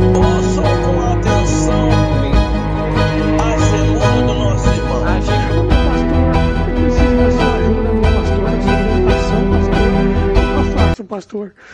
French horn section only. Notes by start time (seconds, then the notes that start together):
Already playing: F#4
0.63 F4
1.48 D#4
2.12 C#4
2.33 D#4
4.01 B3
5.71 E4
6.56 B4
7.40 A4
8.25 G4
8.90 F#4
9.09 G4
10.78 E4